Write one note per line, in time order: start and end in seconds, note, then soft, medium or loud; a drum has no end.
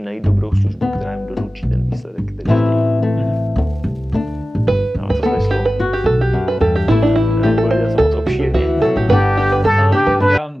0.24 0.38 G1 medium
0.24 0.76 G2 medium
0.52 0.66 G2 medium
0.66 0.93 D2 medium
0.81 1.31 D3 medium
0.81 2.44 B3 soft
0.95 1.59 G1 medium
1.37 1.87 G2 medium
1.37 muted nylon-string guitar stroke medium
1.63 1.89 B1 medium
1.92 2.42 D3 medium
2.18 2.45 G1 medium
2.45 3.53 A1 medium
2.45 2.97 A2 medium
2.45 3.01 E3 medium
2.45 3.02 A3 soft
2.50 3.56 C4 medium
2.50 3.59 E4 medium
3.02 3.52 E3 medium
3.02 4.14 A3 medium
3.56 3.82 D2 medium
3.56 4.08 D3 medium
3.84 4.10 C2 medium
4.12 4.38 D2 medium
4.12 4.63 A3 medium
4.12 4.66 D4 medium
4.55 4.66 A1 medium
4.67 4.81 G1 medium
4.67 5.19 G2 medium
4.67 4.94 B4 medium
4.95 5.09 G2 medium
5.09 5.36 D2 medium
5.09 5.22 B4 medium
5.23 5.74 D3 medium
5.23 6.87 B3 medium
5.23 5.49 A4 medium
5.37 6.02 G1 medium
5.51 5.65 G4 medium
5.66 5.92 B4 medium
5.79 6.29 G2 medium
5.79 6.86 F#4 medium
5.93 6.05 G4 medium
6.04 6.31 B1 medium
6.04 6.20 A4 medium
6.21 6.47 G4 medium
6.33 6.60 F#2 medium
6.48 6.60 B4 medium
6.61 6.87 E2 medium
6.61 6.89 G2 medium
6.61 6.75 A4 medium
6.76 6.88 G4 medium
6.88 7.95 A1 medium
6.88 7.39 A2 medium
6.88 7.43 E3 medium
6.88 7.44 A3 medium
6.88 7.03 E4 medium
6.88 8.00 E4 medium
6.88 muted nylon-string guitar stroke medium
7.03 7.15 D4 medium
7.16 7.42 E4 medium
7.43 7.94 E3 medium
7.43 7.97 A3 medium
7.43 7.58 G4 medium
7.58 7.70 A4 medium
7.71 7.97 C5 medium
7.98 8.25 D2 medium
7.98 8.50 D3 medium
7.98 8.25 A4 medium
8.27 8.53 C2 medium
8.27 8.53 F#4 medium
8.54 8.80 D2 medium
8.54 8.82 E3 medium
8.54 8.81 F#4 medium
8.82 9.10 F#3 medium
8.82 8.96 A4 medium
8.96 9.08 A1 medium
8.96 9.09 G4 medium
9.09 9.61 G1 medium
9.09 9.60 G2 medium
9.09 9.64 D3 medium
9.09 10.38 B3 medium
9.09 9.37 D4 medium
9.09 9.61 G4 medium
9.09 9.36 B4 medium
9.37 9.92 D4 medium
9.37 9.51 G4 medium
9.52 9.64 B4 medium
9.64 9.90 G2 medium
9.64 10.15 D3 medium
9.64 9.91 A4 medium
9.92 10.20 D4 medium
9.92 10.06 G4 medium
9.92 10.19 G4 medium
10.07 10.38 G2 medium
10.07 10.33 B4 medium
10.20 10.38 G2 medium
10.20 10.38 D4 medium
10.20 10.38 B4 loud
10.34 10.38 G4 medium